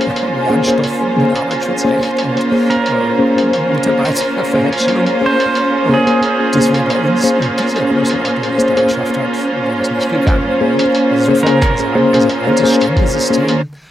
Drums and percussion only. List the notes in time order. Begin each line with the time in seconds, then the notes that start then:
0.01 closed hi-hat
0.16 closed hi-hat
0.68 closed hi-hat
0.84 closed hi-hat
1.36 closed hi-hat
1.51 closed hi-hat
2.03 closed hi-hat
2.18 closed hi-hat
2.37 closed hi-hat
2.71 closed hi-hat
2.86 closed hi-hat
3.38 closed hi-hat
3.53 closed hi-hat
4.05 closed hi-hat
4.21 closed hi-hat
4.73 closed hi-hat
4.88 closed hi-hat
5.06 closed hi-hat
5.40 closed hi-hat
5.55 closed hi-hat
6.07 closed hi-hat
6.23 closed hi-hat
6.74 closed hi-hat
6.90 closed hi-hat
7.42 closed hi-hat
7.58 closed hi-hat
7.76 closed hi-hat
8.10 closed hi-hat
8.25 closed hi-hat
8.43 closed hi-hat
8.77 closed hi-hat
10.27 kick, closed hi-hat
10.79 closed hi-hat
10.95 closed hi-hat
11.47 closed hi-hat
11.62 finger snap, kick, closed hi-hat
12.14 closed hi-hat
12.29 closed hi-hat
12.81 closed hi-hat
12.97 kick, closed hi-hat
13.48 closed hi-hat